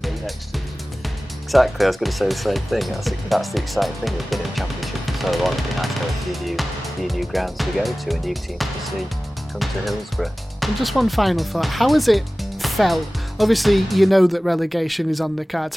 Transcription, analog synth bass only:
0, 0, Header, 1, 2, 480
1, 0, Start_track
1, 0, Tempo, 504202
1, 37, Time_signature, 4, 2, 24, 8
1, 13419, End_track
2, 0, Start_track
2, 0, Title_t, "Analog synth bass"
2, 0, Program_c, 0, 38
2, 36, Note_on_c, 0, 38, 89
2, 244, Note_off_c, 0, 38, 0
2, 276, Note_on_c, 0, 26, 79
2, 484, Note_off_c, 0, 26, 0
2, 516, Note_on_c, 0, 38, 92
2, 724, Note_off_c, 0, 38, 0
2, 754, Note_on_c, 0, 38, 101
2, 963, Note_off_c, 0, 38, 0
2, 997, Note_on_c, 0, 38, 102
2, 1204, Note_off_c, 0, 38, 0
2, 1236, Note_on_c, 0, 38, 103
2, 1444, Note_off_c, 0, 38, 0
2, 1477, Note_on_c, 0, 33, 82
2, 1684, Note_off_c, 0, 33, 0
2, 1715, Note_on_c, 0, 33, 95
2, 1819, Note_off_c, 0, 33, 0
2, 1956, Note_on_c, 0, 31, 101
2, 2164, Note_off_c, 0, 31, 0
2, 2195, Note_on_c, 0, 31, 84
2, 2404, Note_off_c, 0, 31, 0
2, 2436, Note_on_c, 0, 31, 101
2, 2644, Note_off_c, 0, 31, 0
2, 2676, Note_on_c, 0, 31, 104
2, 2884, Note_off_c, 0, 31, 0
2, 2916, Note_on_c, 0, 31, 89
2, 3124, Note_off_c, 0, 31, 0
2, 3156, Note_on_c, 0, 43, 101
2, 3364, Note_off_c, 0, 43, 0
2, 3396, Note_on_c, 0, 31, 89
2, 3604, Note_off_c, 0, 31, 0
2, 3636, Note_on_c, 0, 31, 104
2, 3844, Note_off_c, 0, 31, 0
2, 3875, Note_on_c, 0, 31, 84
2, 4084, Note_off_c, 0, 31, 0
2, 4116, Note_on_c, 0, 43, 78
2, 4324, Note_off_c, 0, 43, 0
2, 4356, Note_on_c, 0, 31, 95
2, 4564, Note_off_c, 0, 31, 0
2, 4595, Note_on_c, 0, 31, 102
2, 4804, Note_off_c, 0, 31, 0
2, 4836, Note_on_c, 0, 31, 104
2, 5044, Note_off_c, 0, 31, 0
2, 5075, Note_on_c, 0, 31, 105
2, 5284, Note_off_c, 0, 31, 0
2, 5316, Note_on_c, 0, 31, 90
2, 5524, Note_off_c, 0, 31, 0
2, 5555, Note_on_c, 0, 43, 111
2, 5763, Note_off_c, 0, 43, 0
2, 5796, Note_on_c, 0, 38, 102
2, 6004, Note_off_c, 0, 38, 0
2, 6035, Note_on_c, 0, 38, 87
2, 6244, Note_off_c, 0, 38, 0
2, 6276, Note_on_c, 0, 38, 98
2, 6484, Note_off_c, 0, 38, 0
2, 6515, Note_on_c, 0, 38, 99
2, 6723, Note_off_c, 0, 38, 0
2, 6756, Note_on_c, 0, 38, 90
2, 6964, Note_off_c, 0, 38, 0
2, 6996, Note_on_c, 0, 26, 96
2, 7204, Note_off_c, 0, 26, 0
2, 7236, Note_on_c, 0, 38, 90
2, 7444, Note_off_c, 0, 38, 0
2, 7476, Note_on_c, 0, 38, 104
2, 7684, Note_off_c, 0, 38, 0
2, 7716, Note_on_c, 0, 38, 91
2, 7924, Note_off_c, 0, 38, 0
2, 7956, Note_on_c, 0, 26, 81
2, 8164, Note_off_c, 0, 26, 0
2, 8196, Note_on_c, 0, 38, 97
2, 8404, Note_off_c, 0, 38, 0
2, 8436, Note_on_c, 0, 38, 105
2, 8644, Note_off_c, 0, 38, 0
2, 8677, Note_on_c, 0, 38, 103
2, 8885, Note_off_c, 0, 38, 0
2, 8915, Note_on_c, 0, 38, 102
2, 9124, Note_off_c, 0, 38, 0
2, 9156, Note_on_c, 0, 33, 82
2, 9364, Note_off_c, 0, 33, 0
2, 9396, Note_on_c, 0, 33, 96
2, 9500, Note_off_c, 0, 33, 0
2, 9637, Note_on_c, 0, 31, 101
2, 9844, Note_off_c, 0, 31, 0
2, 9876, Note_on_c, 0, 31, 85
2, 10084, Note_off_c, 0, 31, 0
2, 10116, Note_on_c, 0, 31, 104
2, 10324, Note_off_c, 0, 31, 0
2, 10357, Note_on_c, 0, 31, 98
2, 10564, Note_off_c, 0, 31, 0
2, 10597, Note_on_c, 0, 31, 88
2, 10805, Note_off_c, 0, 31, 0
2, 10837, Note_on_c, 0, 43, 100
2, 11044, Note_off_c, 0, 43, 0
2, 11077, Note_on_c, 0, 31, 87
2, 11284, Note_off_c, 0, 31, 0
2, 11317, Note_on_c, 0, 31, 109
2, 11525, Note_off_c, 0, 31, 0
2, 11556, Note_on_c, 0, 31, 89
2, 11764, Note_off_c, 0, 31, 0
2, 11796, Note_on_c, 0, 43, 81
2, 12004, Note_off_c, 0, 43, 0
2, 12037, Note_on_c, 0, 31, 96
2, 12244, Note_off_c, 0, 31, 0
2, 12278, Note_on_c, 0, 31, 102
2, 12485, Note_off_c, 0, 31, 0
2, 12516, Note_on_c, 0, 31, 106
2, 12724, Note_off_c, 0, 31, 0
2, 12758, Note_on_c, 0, 31, 103
2, 12965, Note_off_c, 0, 31, 0
2, 12997, Note_on_c, 0, 31, 88
2, 13204, Note_off_c, 0, 31, 0
2, 13237, Note_on_c, 0, 43, 105
2, 13419, Note_off_c, 0, 43, 0
2, 13419, End_track
0, 0, End_of_file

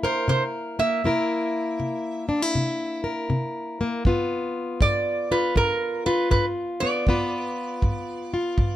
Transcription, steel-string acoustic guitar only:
0, 0, Header, 1, 2, 480
1, 0, Start_track
1, 0, Tempo, 754717
1, 656, Time_signature, 4, 2, 24, 8
1, 5566, End_track
2, 0, Start_track
2, 0, Title_t, "Steel-string acoustic guitar"
2, 0, Program_c, 0, 25
2, 0, Note_on_c, 0, 48, 71
2, 0, Note_on_c, 0, 58, 64
2, 0, Note_on_c, 0, 64, 62
2, 22, Note_on_c, 0, 70, 68
2, 147, Note_off_c, 0, 48, 0
2, 178, Note_on_c, 0, 48, 74
2, 495, Note_off_c, 0, 58, 0
2, 503, Note_on_c, 0, 58, 64
2, 624, Note_off_c, 0, 48, 0
2, 641, Note_off_c, 0, 64, 0
2, 641, Note_off_c, 0, 70, 0
2, 660, Note_off_c, 0, 58, 0
2, 663, Note_on_c, 0, 48, 70
2, 667, Note_on_c, 0, 58, 61
2, 670, Note_on_c, 0, 64, 59
2, 678, Note_on_c, 0, 70, 73
2, 1106, Note_off_c, 0, 48, 0
2, 1142, Note_on_c, 0, 48, 71
2, 1452, Note_off_c, 0, 64, 0
2, 1454, Note_on_c, 0, 62, 58
2, 1541, Note_off_c, 0, 62, 0
2, 1541, Note_on_c, 0, 64, 52
2, 1586, Note_off_c, 0, 48, 0
2, 1623, Note_on_c, 0, 48, 76
2, 1925, Note_off_c, 0, 70, 0
2, 1933, Note_on_c, 0, 70, 67
2, 2066, Note_off_c, 0, 48, 0
2, 2098, Note_on_c, 0, 48, 70
2, 2414, Note_off_c, 0, 58, 0
2, 2422, Note_on_c, 0, 58, 58
2, 2544, Note_off_c, 0, 48, 0
2, 2556, Note_off_c, 0, 70, 0
2, 2577, Note_on_c, 0, 43, 73
2, 2579, Note_off_c, 0, 64, 0
2, 2580, Note_off_c, 0, 58, 0
2, 2584, Note_on_c, 0, 59, 61
2, 2588, Note_on_c, 0, 65, 63
2, 3024, Note_off_c, 0, 43, 0
2, 3060, Note_on_c, 0, 43, 70
2, 3377, Note_off_c, 0, 65, 0
2, 3380, Note_on_c, 0, 65, 57
2, 3505, Note_off_c, 0, 43, 0
2, 3533, Note_on_c, 0, 43, 77
2, 3855, Note_off_c, 0, 65, 0
2, 3857, Note_on_c, 0, 65, 61
2, 3982, Note_off_c, 0, 43, 0
2, 4012, Note_on_c, 0, 43, 75
2, 4339, Note_off_c, 0, 59, 0
2, 4341, Note_on_c, 0, 59, 60
2, 4462, Note_off_c, 0, 43, 0
2, 4500, Note_on_c, 0, 43, 73
2, 4503, Note_off_c, 0, 59, 0
2, 4505, Note_on_c, 0, 59, 64
2, 4506, Note_off_c, 0, 65, 0
2, 4508, Note_on_c, 0, 65, 59
2, 4514, Note_on_c, 0, 71, 68
2, 4947, Note_off_c, 0, 43, 0
2, 4983, Note_on_c, 0, 43, 71
2, 5299, Note_off_c, 0, 65, 0
2, 5302, Note_on_c, 0, 65, 56
2, 5429, Note_off_c, 0, 43, 0
2, 5460, Note_on_c, 0, 43, 83
2, 5566, Note_off_c, 0, 43, 0
2, 5566, Note_off_c, 0, 59, 0
2, 5566, Note_off_c, 0, 65, 0
2, 5566, Note_off_c, 0, 71, 0
2, 5566, End_track
0, 0, End_of_file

